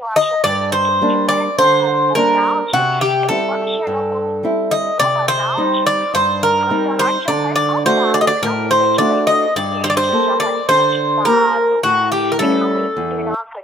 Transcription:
0.16 D#5
0.44 G2 D5
0.72 C5
1.01 G3 A#3 D4
1.29 D5
1.58 D3 C5
2.15 G3 A#3 D4 A#4
2.73 C3 F#4
3.01 G4
3.29 G3 C4 E4 A4
3.87 G2
4.43 G3 C4 E4
4.71 D#5
4.99 C3 D5
5.28 C5
5.57 G3 C4 D#4
5.86 D5
6.14 G2 C5
6.43 A#4
6.70 G3 C4 D#4
6.99 C5
7.28 D3 D5
7.56 D5
7.85 A3 D4 F#4 C5
8.14 D5
8.21 D#5
8.27 D5
8.42 A2 A#4
8.71 C5
8.98 A3 D4 F#4 D5
9.27 D#5
9.56 G2 D5
9.84 C5
9.90 D5
9.97 C5
10.12 A#3 G4 A4
10.40 D5
10.69 D3 C5
11.25 A#3 G4 A#4
11.83 A2 F#4
12.12 G4
12.32 A#4
12.39 G3 A3 C#4 A4
12.97 E2

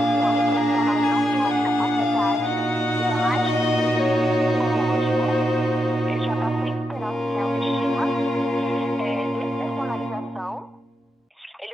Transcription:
Already playing: A#2 D4 G#4 F5
0.56 A#5
1.03 G#5
1.50 F#5
1.99 F5
2.44 A#2 D#4 F#4 F#5
3.46 D#5
3.99 C#5
4.53 C5
6.98 A#2 C#4 F4 A#4

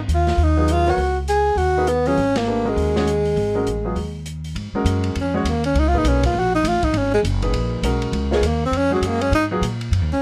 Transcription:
0.08 D#2, closed hi-hat
0.14 F4
0.27 snare, open hi-hat
0.37 D#2, open hi-hat
0.44 D#4
0.57 F#3 B3 F4 G#4
0.68 closed hi-hat
0.72 F4
0.86 B3 F4 F#4 A#4 C#5, open hi-hat
0.97 C#2, open hi-hat
1.28 G#4, closed hi-hat
1.56 D#2 F#4, open hi-hat
1.77 A#3 D#4 G#4 B4
1.87 B3, closed hi-hat
2.06 F#3 B3 C#4 F4 G#4, open hi-hat
2.17 G#1, open hi-hat
2.36 A#3, snare, ride
2.47 A3 D4 G4 B4
2.65 G#3 C#4 F#4 A#4
2.69 G#3
2.76 D#2, open hi-hat
2.96 G#3 C#4 F#4 C#5, snare
3.07 closed hi-hat
3.25 open hi-hat
3.36 G#1, open hi-hat
3.55 G#3 C#4 F#4 A#4
3.66 A1, closed hi-hat
3.84 F#3 B3 F4 G#4
3.95 D#2, open hi-hat
4.26 closed hi-hat
4.44 open hi-hat
4.55 G#2, ride
4.73 G#3 C#4 F#4 A#4, muted upright bass stroke
4.85 F#2, hi-hat pedal, ride
5.04 ride
5.15 F2, ride
5.20 C#4
5.34 F#3 G#3 C#4 F#4 C#5
5.44 D#2 A#3, hi-hat pedal, ride
5.64 C#4, ride
5.74 C#2, ride
5.79 D#4
5.88 F4
5.93 A#2 D#4 G#4 B4, kick
5.98 D#4
6.04 B1, hi-hat pedal, ride
6.08 C#4
6.23 F4, kick, ride
6.33 A#1
6.39 F#4
6.55 D#4
6.63 A1, hi-hat pedal, ride
6.68 F4
6.82 D#4, muted upright bass stroke, kick, ride
6.93 G#1, ride
6.97 C#4
7.14 G#3
7.23 F#1, hi-hat pedal, ride
7.42 A#2 D#4 G#4 B4, ride
7.52 A#1, ride
7.82 B1 G#3 C#4 F#4 A#4, hi-hat pedal, ride
8.02 ride
8.12 C#2, ride
8.31 G#3 B3 F4 A#4 C#5, snare
8.41 D#2, hi-hat pedal, ride
8.47 A#3
8.65 C4
8.71 F2, ride
8.77 C#4
8.90 F#3 G#3 C#4 F#4 G#4
9.01 F#2, hi-hat pedal, ride
9.07 A#3
9.21 C#4, ride
9.32 G#2 D#4, ride
9.51 F#3 B3 F4 G#4
9.61 A#2, hi-hat pedal, ride
9.81 ride
9.91 F#2, ride
10.02 D#2
10.11 C#2 C#4

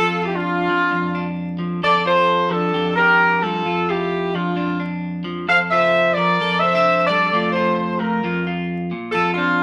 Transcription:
Already playing: F4 A4
0.00 F2 F4
0.23 E4 F4 G4
0.35 D4 F4
0.69 F3
0.92 F2, muted clean electric guitar stroke
1.15 D4
1.59 F3
1.83 F2 A4 D5
2.05 F4 A4 C5
2.50 F3 D4 A4
2.74 F2 G4
2.96 D4 G4 A#4
3.42 G3 F4 A4
3.65 F2 F4
3.89 E4 F4 G4
4.35 F3 D4 F4
4.56 F2 D4
4.80 D4
5.24 F3
5.48 F2 A4 C5 F5
5.71 F4 C5 E5
6.13 F3 A#4 D5
6.41 F2 A4
6.59 C4 C5 E5
6.75 D4
7.06 G3 A4 D5
7.32 F2 A3 F4, muted clean electric guitar stroke
7.51 A4 C5
7.55 F4
7.98 A3 F4 A#4
8.23 F2 F4
8.47 F4
8.91 A#2
9.12 F2 F4 A4
9.33 D4 F4
9.38 C4

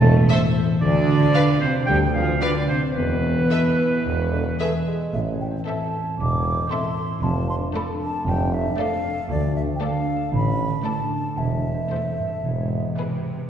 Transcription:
Already playing: E1 A2 A3 E4 A4 C5 A5
0.03 E3
0.29 E4 A4 C5 E5
0.56 C5
0.81 D2 D3 D4 D5
1.09 D4
1.34 F4 B4 F5
1.60 C3 C4 B4 C5
1.86 D2 D3 G3 G4 G5
2.13 F3 D4 F4 F5
2.40 D3 D4 F4 B4 D5 F5
2.68 C3 C4 B4 C5
2.95 E1 E2 B2 E3 B3 B4
3.23 B3
3.50 E3 A4 B4 E5
3.77 E5
4.04 E1 E2 E3
4.32 D3 B3
4.59 A3 G#4 B4 E5
4.87 G#3 E5
5.14 A1 A2 E5
5.33 E3
5.41 G5
5.51 C4
5.67 C4 E4 A4 E5 A5
5.86 A4
6.03 E4
6.20 E1 E2 A2 D6
6.37 E3
6.54 C4
6.71 C4 E4 A4 E5 C6
6.89 A4
7.06 E4
7.23 F1 F2 F3 A5
7.41 A3
7.50 C6
7.57 D4
7.75 A3 A4 D5 B5
7.92 D4
8.02 A5
8.09 A4
8.26 F1 F2 F3 G5
8.44 A3
8.54 E5
8.61 D4
8.78 A3 A4 D5 F5
8.95 D4
9.12 A4
9.30 D2 D3 D5
9.47 A3
9.56 E5
9.64 D4
9.76 G5
9.81 A3 A4 D5 F5
9.99 D4
10.16 A4
10.33 A1 A2 D3 B5
10.50 A3
10.68 D4
10.85 A3 A4 D5 A5
11.03 D4
11.20 A4
11.38 E1 E2 E3 E5
11.56 A3
11.74 C4
11.91 E2 A3 A4 C5
12.09 C4
12.18 G2
12.27 A4
12.44 E1 G#2 E3
12.62 G#3
12.80 B3
12.97 C3 B3 G#4 B4
13.15 G#4
13.33 B4

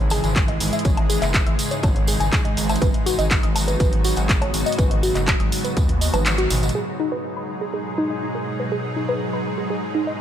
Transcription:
Already playing: G#1 G#2 C#3 E3 G#3 E4 G#4
0.10 G#4, open hi-hat, tambourine, low woodblock
0.24 G#1 G#5, closed hi-hat, tambourine
0.36 kick, clap, closed hi-hat, tambourine
0.48 D#5, closed hi-hat
0.60 G#1, open hi-hat, tambourine
0.73 E5, closed hi-hat, tambourine
0.79 closed hi-hat
0.85 G#1 D#4 C#5, kick, closed hi-hat, tambourine
0.97 closed hi-hat, low woodblock
1.10 G#4, open hi-hat, tambourine
1.22 F#1 E5, clap, closed hi-hat, tambourine
1.34 kick, clap, closed hi-hat, tambourine
1.46 G#1 E6, closed hi-hat
1.59 open hi-hat, tambourine
1.71 C#5, closed hi-hat, tambourine
1.83 G#1 C#5, kick, closed hi-hat, tambourine, low woodblock
1.96 closed hi-hat
2.07 G#4, open hi-hat, tambourine
2.20 G#1 G#5, closed hi-hat, tambourine
2.32 kick, clap, closed hi-hat, tambourine
2.45 D#5, closed hi-hat
2.57 G#1, open hi-hat, tambourine
2.69 E5, closed hi-hat, tambourine, low woodblock
2.76 closed hi-hat
2.81 G#1 F#3 B3 F#4 B4, kick, closed hi-hat, tambourine
2.94 closed hi-hat
3.06 F#4, open hi-hat, tambourine
3.19 G#1 D#5, closed hi-hat, tambourine
3.31 kick, clap, closed hi-hat, tambourine
3.43 G#1 D#6, closed hi-hat
3.56 open hi-hat, tambourine, low woodblock
3.68 B4, closed hi-hat, tambourine
3.80 G#1 B4, kick, closed hi-hat, tambourine
3.93 closed hi-hat
4.04 F#4, open hi-hat, tambourine
4.16 G#1 F#5, closed hi-hat, tambourine
4.29 kick, clap, closed hi-hat, tambourine
4.41 C#5, closed hi-hat, low woodblock
4.54 G#1, open hi-hat, tambourine
4.66 D#5, closed hi-hat, tambourine
4.72 closed hi-hat
4.78 G#1 B4, kick, closed hi-hat, tambourine
4.91 closed hi-hat
5.03 F#4, open hi-hat, tambourine
5.15 F#1 D#5, clap, closed hi-hat, tambourine
5.27 kick, clap, closed hi-hat, tambourine, low woodblock
5.40 G#1 D#6, closed hi-hat
5.52 open hi-hat, tambourine
5.64 B4, closed hi-hat, tambourine
5.77 D#2 B4, kick, closed hi-hat, high tom, tambourine
5.89 closed hi-hat, high tom
6.01 D#5, open hi-hat, tambourine
6.14 G#1 B4, closed hi-hat, mid tom, tambourine, low woodblock
6.26 clap, closed hi-hat, mid tom, tambourine
6.38 F#4, closed hi-hat
6.50 G#1, mid tom, open hi-hat, tambourine
6.63 D#5, closed hi-hat, mid tom, tambourine
6.69 closed hi-hat
6.75 G#2 B2 F#3 G#3 D#4 G#4
7.00 D#4
7.12 B4
7.37 B5
7.61 G#4
7.74 G#4
7.98 D#4
8.10 D#5
8.35 A#4
8.60 B4
8.72 G#4
8.96 D#4
9.09 B4
9.33 B5
9.58 G#4
9.70 G#4
9.95 D#4
10.07 D#5

